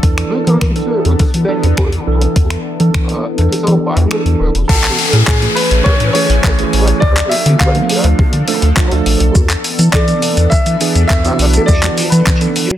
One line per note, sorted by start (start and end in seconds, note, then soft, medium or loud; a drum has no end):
0.00 0.23 E2 loud
0.00 0.54 E3 medium
0.00 4.65 E3 medium
0.00 4.65 B3 medium
0.00 4.65 D4 medium
0.00 0.54 D4 medium
0.00 4.65 A4 medium
0.00 0.54 A4 loud
0.00 kick loud
0.00 closed hi-hat medium
0.18 finger snap medium
0.18 closed hi-hat medium
0.47 0.57 E3 medium
0.47 closed hi-hat medium
0.61 0.82 E3 medium
0.61 finger snap loud
0.61 kick loud
0.61 closed hi-hat medium
0.76 1.27 E3 medium
0.76 1.27 D4 medium
0.76 1.27 A4 loud
0.76 closed hi-hat medium
1.05 1.15 E2 medium
1.05 closed hi-hat soft
1.19 1.26 E3 medium
1.19 kick loud
1.19 closed hi-hat medium
1.34 1.44 E3 loud
1.34 closed hi-hat medium
1.48 1.89 E3 medium
1.48 1.89 D4 medium
1.48 1.89 A4 medium
1.63 1.74 E2 medium
1.63 closed hi-hat soft
1.77 1.98 E2 loud
1.77 finger snap loud
1.77 kick loud
1.77 closed hi-hat medium
1.92 closed hi-hat medium
2.07 2.27 B1 loud
2.07 2.58 E3 medium
2.07 2.58 D4 medium
2.07 2.58 A4 loud
2.21 closed hi-hat medium
2.36 2.56 E2 loud
2.36 kick loud
2.36 closed hi-hat medium
2.50 finger snap medium
2.50 closed hi-hat medium
2.80 3.21 E3 medium
2.80 2.90 E3 loud
2.80 3.21 D4 medium
2.80 3.21 A4 loud
2.80 closed hi-hat medium
2.94 3.15 E3 loud
2.94 finger snap loud
2.94 kick loud
2.94 closed hi-hat medium
3.09 closed hi-hat medium
3.38 3.48 E2 medium
3.38 3.89 E3 medium
3.38 3.89 D4 medium
3.38 3.89 A4 loud
3.38 closed hi-hat soft
3.52 3.59 E3 medium
3.52 closed hi-hat medium
3.67 3.78 E3 loud
3.67 closed hi-hat medium
3.96 4.07 E2 medium
3.96 closed hi-hat soft
4.11 4.52 E3 loud
4.11 4.52 D4 medium
4.11 4.52 A4 loud
4.11 finger snap loud
4.11 closed hi-hat medium
4.25 4.35 E2 medium
4.25 closed hi-hat medium
4.40 4.50 D1 loud
4.54 4.65 E1 medium
4.54 closed hi-hat medium
4.68 4.90 A1 loud
4.68 7.00 E3 medium
4.68 9.31 A3 medium
4.68 7.00 C#4 medium
4.68 5.29 A4 medium
4.68 7.00 G#5 medium
4.68 kick loud
4.68 crash loud
4.68 downlifter medium
4.84 clap medium
4.84 closed hi-hat medium
4.99 open hi-hat medium
5.13 5.23 A2 loud
5.13 closed hi-hat medium
5.26 5.48 A2 loud
5.26 5.57 G#4 medium
5.26 kick loud
5.26 clap loud
5.42 5.93 E3 medium
5.42 5.93 A3 medium
5.42 5.93 C#4 medium
5.42 5.93 G#4 medium
5.42 closed hi-hat medium
5.55 5.86 B4 medium
5.55 open hi-hat medium
5.71 5.81 A1 loud
5.71 closed hi-hat medium
5.84 5.92 A2 soft
5.84 6.12 C#5 loud
5.84 kick loud
6.00 6.10 A2 loud
6.00 closed hi-hat medium
6.13 6.35 E3 medium
6.13 6.35 A3 medium
6.13 6.35 C#4 medium
6.13 6.35 G#4 medium
6.13 7.04 C#5 loud
6.13 open hi-hat medium
6.29 6.39 A1 loud
6.29 closed hi-hat medium
6.44 6.64 A1 loud
6.44 6.54 E3 medium
6.44 6.54 A3 medium
6.44 6.54 C#4 medium
6.44 6.54 G#4 medium
6.44 kick loud
6.44 clap loud
6.59 7.02 E3 medium
6.59 7.02 A3 medium
6.59 7.02 C#4 medium
6.59 7.03 G#4 medium
6.59 closed hi-hat medium
6.73 6.93 A1 medium
6.73 open hi-hat medium
6.88 closed hi-hat medium
7.00 7.22 D2 loud
7.00 9.33 F3 medium
7.00 9.33 D4 medium
7.00 12.71 A4 medium
7.00 7.31 D5 loud
7.00 kick loud
7.17 clap medium
7.17 closed hi-hat medium
7.29 7.57 E5 loud
7.29 open hi-hat medium
7.46 7.56 D3 loud
7.46 closed hi-hat medium
7.59 7.81 D3 loud
7.59 9.01 F5 loud
7.59 kick loud
7.59 clap loud
7.75 8.26 F3 medium
7.75 8.26 A3 medium
7.75 8.26 D4 medium
7.75 8.26 A4 medium
7.75 closed hi-hat medium
7.89 open hi-hat medium
8.04 8.14 D2 medium
8.04 closed hi-hat medium
8.19 8.25 D3 soft
8.19 kick loud
8.33 8.43 D3 loud
8.33 closed hi-hat medium
8.48 8.68 F3 loud
8.48 8.68 A3 loud
8.48 8.68 D4 medium
8.48 8.68 A4 loud
8.48 open hi-hat medium
8.62 8.72 D2 medium
8.62 closed hi-hat medium
8.77 8.87 F3 loud
8.77 8.87 A3 medium
8.77 8.87 D4 medium
8.77 8.87 F4 loud
8.77 kick loud
8.77 clap loud
8.91 9.02 D2 medium
8.91 9.35 F3 loud
8.91 9.35 A3 medium
8.91 9.35 D4 medium
8.91 9.36 A4 loud
8.91 closed hi-hat medium
9.06 9.16 A1 medium
9.06 open hi-hat medium
9.20 9.30 B1 loud
9.20 closed hi-hat medium
9.35 9.55 E2 loud
9.35 12.71 E3 medium
9.35 12.71 B3 medium
9.35 12.71 D4 medium
9.35 kick loud
9.35 shaker medium
9.50 clap medium
9.50 closed hi-hat medium
9.50 shaker medium
9.64 open hi-hat medium
9.64 shaker medium
9.79 9.89 E3 loud
9.79 closed hi-hat medium
9.79 shaker medium
9.92 10.14 E3 medium
9.92 10.47 D5 loud
9.92 kick loud
9.92 clap loud
9.92 shaker medium
10.08 10.59 E3 medium
10.08 10.59 B3 medium
10.08 10.59 D4 medium
10.08 10.59 A4 medium
10.08 closed hi-hat medium
10.08 shaker medium
10.22 open hi-hat medium
10.22 shaker medium
10.37 10.47 E2 medium
10.37 closed hi-hat medium
10.37 shaker medium
10.50 10.58 E3 soft
10.50 11.06 E5 loud
10.50 kick loud
10.50 shaker medium
10.66 10.76 E3 loud
10.66 closed hi-hat medium
10.66 shaker medium
10.81 11.01 E3 medium
10.81 11.01 B3 medium
10.81 11.01 D4 medium
10.81 11.01 G#4 loud
10.81 open hi-hat medium
10.81 shaker medium
10.95 11.05 E2 medium
10.95 closed hi-hat medium
10.95 shaker medium
11.08 11.30 E2 loud
11.08 11.20 E3 medium
11.08 11.20 B3 medium
11.08 11.20 D4 medium
11.08 11.69 E5 loud
11.08 kick loud
11.08 clap loud
11.08 shaker medium
11.25 12.06 E3 medium
11.25 12.06 B3 medium
11.25 12.06 D4 medium
11.25 12.06 F#4 medium
11.25 closed hi-hat medium
11.25 shaker medium
11.39 11.59 B1 loud
11.39 open hi-hat medium
11.39 shaker medium
11.54 closed hi-hat medium
11.54 shaker medium
11.66 11.89 E2 loud
11.66 12.08 D5 medium
11.66 kick loud
11.66 shaker medium
11.83 clap medium
11.83 closed hi-hat medium
11.83 shaker medium
11.98 open hi-hat medium
11.98 shaker medium
12.10 12.22 E3 loud
12.10 12.71 B4 medium
12.10 closed hi-hat medium
12.10 shaker medium
12.26 12.47 E3 loud
12.26 kick loud
12.26 clap loud
12.26 shaker medium
12.41 12.71 E3 medium
12.41 12.71 B3 medium
12.41 12.71 D4 medium
12.41 12.71 A4 medium
12.41 closed hi-hat medium
12.41 shaker medium
12.56 open hi-hat medium
12.56 shaker medium